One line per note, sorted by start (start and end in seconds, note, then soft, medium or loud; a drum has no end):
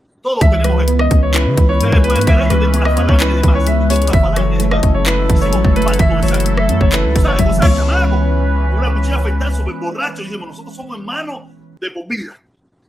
0.41 1.08 C#2 loud
0.41 1.56 E3 medium
0.41 4.10 E3 medium
0.41 4.10 C#4 medium
0.41 4.10 B4 loud
0.41 0.59 E5 loud
0.41 kick loud
0.41 closed hi-hat medium
0.64 1.80 G#3 medium
0.64 0.97 B4 medium
0.64 cross-stick medium
0.64 closed hi-hat medium
0.88 2.02 B3 medium
0.88 closed hi-hat medium
0.99 1.18 D#5 medium
0.99 cross-stick loud
1.10 1.47 C#2 loud
1.10 2.27 C#4 medium
1.10 kick loud
1.10 closed hi-hat medium
1.23 1.32 C#5 medium
1.34 2.50 E4 loud
1.34 1.67 B4 medium
1.34 clap loud
1.34 closed hi-hat medium
1.46 1.57 C#3 loud
1.57 1.82 C#2 loud
1.57 2.26 E3 medium
1.57 kick loud
1.57 closed hi-hat medium
1.69 2.02 C#5 medium
1.81 1.92 G#2 loud
1.81 2.50 G#3 medium
1.81 closed hi-hat medium
1.92 2.17 C#2 loud
1.92 kick loud
2.03 2.73 B3 medium
2.03 2.22 B4 medium
2.03 closed hi-hat soft
2.10 closed hi-hat medium
2.16 2.27 G#2 loud
2.16 closed hi-hat medium
2.21 closed hi-hat medium
2.27 2.50 C#2 loud
2.27 3.42 E3 medium
2.27 2.45 E5 loud
2.27 kick loud
2.27 closed hi-hat medium
2.50 2.99 C#2 loud
2.50 3.66 G#3 medium
2.50 2.83 B4 medium
2.50 cross-stick medium
2.50 closed hi-hat medium
2.74 3.89 B3 loud
2.74 closed hi-hat medium
2.85 3.03 D#5 medium
2.85 cross-stick loud
2.97 3.08 E2 loud
2.97 4.13 C#4 medium
2.97 closed hi-hat medium
3.09 3.42 C#2 loud
3.09 3.18 C#5 medium
3.09 kick medium
3.20 4.13 E4 loud
3.20 3.53 B4 medium
3.20 clap loud
3.20 closed hi-hat medium
3.43 4.10 C#2 loud
3.43 4.12 E3 medium
3.43 kick loud
3.43 closed hi-hat medium
3.55 3.64 C#5 medium
3.67 4.13 G#3 medium
3.67 3.85 E5 medium
3.67 closed hi-hat medium
3.90 4.13 B3 medium
3.90 4.08 C#5 medium
3.90 closed hi-hat soft
3.90 open hi-hat medium
3.96 closed hi-hat medium
4.02 closed hi-hat medium
4.07 closed hi-hat medium
4.13 4.80 F#1 loud
4.13 5.28 E3 medium
4.13 7.59 F#3 medium
4.13 7.59 E4 medium
4.13 7.59 A4 medium
4.13 4.31 E5 loud
4.13 kick loud
4.13 closed hi-hat medium
4.36 5.52 F#3 medium
4.36 4.69 C#5 medium
4.36 cross-stick medium
4.36 closed hi-hat medium
4.60 5.75 A3 medium
4.60 closed hi-hat medium
4.71 4.90 D#5 medium
4.71 cross-stick loud
4.83 5.28 F#1 loud
4.83 5.99 C#4 medium
4.83 kick medium
4.83 closed hi-hat medium
4.94 5.04 C#5 medium
5.06 6.22 E4 loud
5.06 5.39 B4 medium
5.06 clap loud
5.06 closed hi-hat medium
5.29 5.54 F#1 loud
5.29 5.98 E3 medium
5.29 kick loud
5.29 closed hi-hat medium
5.41 5.74 C#5 medium
5.53 5.64 A1 loud
5.53 6.22 F#3 medium
5.53 closed hi-hat medium
5.64 5.98 F#1 loud
5.64 kick loud
5.76 6.45 A3 medium
5.76 5.94 B4 medium
5.76 closed hi-hat soft
5.82 closed hi-hat medium
5.88 closed hi-hat medium
5.94 closed hi-hat medium
5.99 6.22 F#1 loud
5.99 7.14 E3 loud
5.99 6.18 E5 loud
5.99 kick loud
5.99 closed hi-hat medium
6.23 6.71 F#1 loud
6.23 7.37 F#3 medium
6.23 6.56 C#5 medium
6.23 closed hi-hat medium
6.28 closed hi-hat medium
6.34 closed hi-hat medium
6.40 closed hi-hat medium
6.46 7.62 A3 medium
6.46 closed hi-hat medium
6.57 6.76 E5 medium
6.57 cross-stick loud
6.69 6.80 F#2 loud
6.69 7.62 C#4 medium
6.69 closed hi-hat medium
6.81 7.05 F#1 loud
6.81 6.90 C#5 medium
6.81 kick medium
6.92 7.62 E4 medium
6.92 7.25 B4 medium
6.92 clap loud
6.92 closed hi-hat medium
7.04 7.15 C#2 loud
7.16 7.38 F#1 loud
7.16 7.55 E3 medium
7.16 kick loud
7.16 closed hi-hat medium
7.27 7.36 C#5 medium
7.39 7.61 F#1 loud
7.39 7.62 F#3 medium
7.39 7.57 E5 medium
7.39 kick medium
7.39 closed hi-hat medium
7.56 10.68 E3 medium
7.60 9.67 C#2 loud
7.60 10.73 E3 medium
7.60 10.72 G#3 medium
7.60 10.76 B3 medium
7.60 10.73 C#4 medium
7.60 10.73 B4 loud
7.60 9.21 C#5 medium
7.60 kick loud
7.60 crash medium
7.68 10.80 C#4 medium